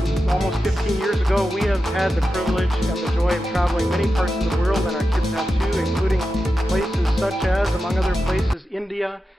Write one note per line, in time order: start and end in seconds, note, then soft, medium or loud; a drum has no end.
0.00 0.31 A1 medium
0.00 0.61 D4 medium
0.00 0.61 F4 medium
0.00 0.61 A4 medium
0.00 0.61 E5 medium
0.05 closed hi-hat soft
0.05 mid tom medium
0.05 shekere medium
0.16 kick loud
0.16 closed hi-hat medium
0.16 mid tom medium
0.16 high conga medium
0.16 shekere medium
0.29 0.45 G1 loud
0.29 0.35 G5 medium
0.29 clap medium
0.29 closed hi-hat soft
0.29 mid tom medium
0.29 shekere soft
0.41 0.53 E5 medium
0.41 mid tom medium
0.41 open hi-hat medium
0.41 high conga medium
0.53 0.83 A1 loud
0.53 clap medium
0.53 closed hi-hat soft
0.53 mid tom medium
0.53 shekere medium
0.65 8.35 A3 medium
0.65 8.35 E4 medium
0.65 0.77 A4 loud
0.65 8.35 C5 medium
0.65 8.35 B5 medium
0.65 kick loud
0.65 closed hi-hat medium
0.65 mid tom loud
0.65 crash medium
0.65 shekere medium
0.78 clap loud
0.78 closed hi-hat medium
0.78 shekere soft
0.89 0.98 A1 loud
0.89 1.01 A4 medium
0.89 open hi-hat medium
0.89 high conga medium
1.02 clap medium
1.02 closed hi-hat soft
1.02 shekere medium
1.13 1.26 G4 loud
1.13 kick loud
1.13 closed hi-hat medium
1.13 shekere medium
1.26 1.34 A1 loud
1.26 clap medium
1.26 closed hi-hat soft
1.26 shekere soft
1.37 1.49 C5 medium
1.37 mid tom medium
1.37 open hi-hat medium
1.37 high conga medium
1.50 1.60 G5 medium
1.50 closed hi-hat soft
1.50 shekere medium
1.61 1.78 G1 loud
1.61 kick loud
1.61 clap medium
1.61 closed hi-hat medium
1.61 high conga loud
1.61 low conga medium
1.61 shekere medium
1.74 closed hi-hat soft
1.74 shekere soft
1.86 2.16 E2 medium
1.86 1.98 A4 medium
1.86 clap medium
1.86 open hi-hat medium
1.99 closed hi-hat soft
1.99 shekere medium
2.10 kick loud
2.10 closed hi-hat medium
2.10 shekere medium
2.23 2.30 A1 medium
2.23 2.29 G5 medium
2.23 clap medium
2.23 closed hi-hat soft
2.23 mid tom medium
2.23 low conga loud
2.23 shekere soft
2.34 2.47 E5 medium
2.34 open hi-hat medium
2.47 2.55 A1 medium
2.47 clap medium
2.47 closed hi-hat soft
2.47 high conga medium
2.47 shekere medium
2.58 2.70 A4 loud
2.58 kick loud
2.58 closed hi-hat medium
2.58 mid tom medium
2.58 low conga medium
2.58 shekere medium
2.71 clap loud
2.71 closed hi-hat soft
2.71 shekere soft
2.82 2.91 A1 loud
2.82 2.94 A4 medium
2.82 open hi-hat loud
2.82 high conga loud
2.96 closed hi-hat soft
2.96 shekere medium
3.07 3.19 G4 loud
3.07 kick loud
3.07 clap medium
3.07 closed hi-hat medium
3.07 shekere medium
3.20 3.27 A1 loud
3.20 closed hi-hat soft
3.20 shekere soft
3.31 3.43 C5 medium
3.31 clap medium
3.31 mid tom medium
3.31 open hi-hat medium
3.31 high conga loud
3.44 3.54 G5 medium
3.44 closed hi-hat soft
3.44 shekere medium
3.55 3.72 G1 loud
3.55 kick loud
3.55 closed hi-hat medium
3.55 shekere medium
3.68 clap medium
3.68 closed hi-hat soft
3.68 shekere soft
3.79 4.09 E2 medium
3.79 3.91 A4 medium
3.79 mid tom medium
3.79 open hi-hat medium
3.92 clap medium
3.92 closed hi-hat soft
3.92 shekere medium
4.03 kick loud
4.03 closed hi-hat medium
4.03 high conga loud
4.03 shekere medium
4.17 4.24 A1 medium
4.17 4.23 G5 medium
4.17 clap loud
4.17 closed hi-hat soft
4.17 shekere soft
4.28 4.40 E5 medium
4.28 open hi-hat medium
4.28 high conga medium
4.40 4.48 A1 medium
4.40 closed hi-hat soft
4.40 shekere medium
4.52 4.64 A4 loud
4.52 kick loud
4.52 clap medium
4.52 closed hi-hat medium
4.52 mid tom medium
4.65 closed hi-hat soft
4.65 shekere soft
4.76 4.85 A1 loud
4.76 4.88 A4 medium
4.76 clap loud
4.76 open hi-hat loud
4.76 high conga loud
4.89 closed hi-hat soft
4.89 shekere medium
5.00 5.13 G4 loud
5.00 kick loud
5.00 closed hi-hat medium
5.00 shekere medium
5.13 5.21 A1 loud
5.13 clap loud
5.13 closed hi-hat soft
5.13 shekere soft
5.23 5.36 C5 medium
5.23 mid tom medium
5.23 open hi-hat medium
5.23 high conga loud
5.37 5.47 G5 medium
5.37 clap medium
5.37 closed hi-hat soft
5.37 shekere medium
5.49 5.65 G1 loud
5.49 kick loud
5.49 closed hi-hat medium
5.49 high conga loud
5.49 low conga medium
5.49 shekere medium
5.62 clap loud
5.62 closed hi-hat soft
5.62 shekere soft
5.73 6.03 E2 medium
5.73 5.85 A4 medium
5.73 open hi-hat loud
5.85 closed hi-hat soft
5.85 shekere medium
5.97 kick loud
5.97 clap medium
5.97 closed hi-hat medium
5.97 shekere medium
6.10 6.17 A1 medium
6.10 6.16 G5 medium
6.10 closed hi-hat soft
6.10 mid tom medium
6.10 low conga loud
6.10 shekere soft
6.21 6.34 E5 medium
6.21 clap medium
6.21 open hi-hat medium
6.34 6.42 A1 medium
6.34 closed hi-hat soft
6.34 high conga loud
6.34 shekere medium
6.45 6.57 A4 loud
6.45 kick loud
6.45 closed hi-hat medium
6.45 mid tom medium
6.45 low conga medium
6.45 shekere medium
6.58 clap loud
6.58 closed hi-hat soft
6.58 shekere soft
6.69 6.78 A1 medium
6.69 6.81 A4 medium
6.69 open hi-hat medium
6.69 high conga medium
6.83 clap medium
6.83 closed hi-hat soft
6.83 shekere medium
6.93 7.06 G4 loud
6.93 kick loud
6.93 closed hi-hat medium
6.93 shekere medium
7.07 7.14 A1 loud
7.07 clap loud
7.07 closed hi-hat soft
7.07 shekere soft
7.17 7.30 C5 medium
7.17 mid tom medium
7.17 open hi-hat medium
7.17 high conga loud
7.31 7.41 G5 medium
7.31 closed hi-hat soft
7.31 shekere medium
7.42 7.59 G1 loud
7.42 kick loud
7.42 clap medium
7.42 closed hi-hat medium
7.42 shekere medium
7.55 closed hi-hat soft
7.55 shekere soft
7.66 7.75 A1 loud
7.66 7.78 A4 medium
7.66 clap loud
7.66 mid tom medium
7.66 open hi-hat medium
7.79 closed hi-hat soft
7.79 shekere medium
7.90 kick loud
7.90 closed hi-hat medium
7.90 high conga medium
7.90 shekere medium
8.03 8.29 E1 loud
8.03 8.10 G5 medium
8.03 clap loud
8.03 closed hi-hat soft
8.03 shekere soft
8.14 8.27 E5 medium
8.14 open hi-hat medium
8.14 high conga medium
8.27 8.53 A1 medium
8.27 clap medium
8.27 closed hi-hat soft
8.27 shekere medium
8.39 8.53 D4 medium
8.39 8.53 F4 medium
8.39 8.53 A4 medium
8.39 8.51 A4 loud
8.39 8.53 E5 medium
8.39 kick loud
8.39 closed hi-hat medium
8.39 mid tom medium
8.39 shekere medium